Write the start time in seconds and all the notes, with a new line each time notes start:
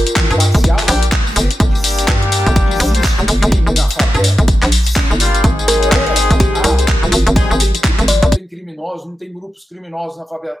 Already playing: A#4
0.07 closed hi-hat, tambourine
0.16 kick, clap, closed hi-hat, tambourine
0.31 G2, closed hi-hat, tambourine
0.40 open hi-hat, tambourine
0.55 G1, kick, closed hi-hat, tambourine
0.64 kick, closed hi-hat, tambourine
0.79 clap, open hi-hat, tambourine
0.88 A#1 G3 A#3 D4 G4, open hi-hat, tambourine
1.02 closed hi-hat, tambourine
1.12 kick, clap, closed hi-hat, tambourine
1.27 tambourine
1.36 G1, open hi-hat, tambourine
1.51 closed hi-hat, tambourine
1.60 G1 G3 A#3 D4 G4, kick, closed hi-hat, tambourine
1.75 tambourine
1.84 open hi-hat, tambourine
1.98 closed hi-hat, tambourine
2.08 G2, kick, clap, closed hi-hat, tambourine
2.23 closed hi-hat
2.32 open hi-hat, tambourine
2.46 G1, kick, closed hi-hat, tambourine
2.56 kick, closed hi-hat, tambourine
2.71 tambourine
2.80 A#1, open hi-hat, tambourine
2.94 G3 A#3 D4 C5, closed hi-hat, tambourine
3.04 kick, clap, closed hi-hat, tambourine
3.19 F1, tambourine
3.28 G1, open hi-hat, tambourine
3.42 G1, closed hi-hat, tambourine
3.52 kick, closed hi-hat, tambourine
3.67 G1, tambourine
3.76 open hi-hat, tambourine
3.91 closed hi-hat, tambourine
4.00 kick, clap, closed hi-hat, tambourine
4.14 G2, closed hi-hat, tambourine
4.24 open hi-hat, tambourine
4.38 G1, kick, closed hi-hat, tambourine
4.48 kick, closed hi-hat, tambourine
4.62 A#1, clap, open hi-hat, tambourine
4.72 open hi-hat, tambourine
4.87 closed hi-hat, tambourine
4.96 kick, clap, closed hi-hat, tambourine
5.10 G1, tambourine
5.20 G3 A#3 D4 F4, open hi-hat, tambourine
5.35 closed hi-hat, tambourine
5.44 G#1 G#3 C4 D#4 G#4, kick, closed hi-hat, tambourine
5.59 tambourine
5.68 A#4, open hi-hat, tambourine
5.83 closed hi-hat, tambourine
5.92 G#1, kick, clap, closed hi-hat, tambourine
6.07 closed hi-hat
6.16 open hi-hat, tambourine
6.31 G#1, kick, closed hi-hat, tambourine
6.40 G4, kick, closed hi-hat, tambourine
6.55 tambourine
6.64 C2 A#4, open hi-hat, tambourine
6.79 G#3 C4 D#4 C5, closed hi-hat, tambourine
6.88 kick, clap, closed hi-hat, tambourine
7.03 D#1, tambourine
7.12 G#1, open hi-hat, tambourine
7.27 G#1, closed hi-hat, tambourine
7.36 G#3 C4 D#4 G#4, kick, closed hi-hat, tambourine
7.51 G#1, tambourine
7.60 open hi-hat, tambourine
7.75 closed hi-hat, tambourine
7.84 kick, clap, closed hi-hat, tambourine
7.99 G#1, closed hi-hat, tambourine
8.08 D5, open hi-hat, tambourine
8.22 G#1 D5, kick, closed hi-hat, tambourine
8.32 kick, closed hi-hat, tambourine